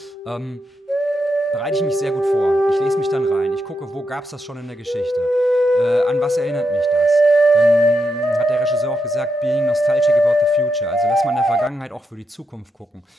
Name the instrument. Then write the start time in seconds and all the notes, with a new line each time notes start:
xiao
0.88 D5
1.71 G4
4.86 B4
6.48 D5
8.23 D#5
9.09 D5
10.93 F5
11.10 G5
11.23 F5
11.33 G#5
11.38 G5
11.48 F5
11.59 D#5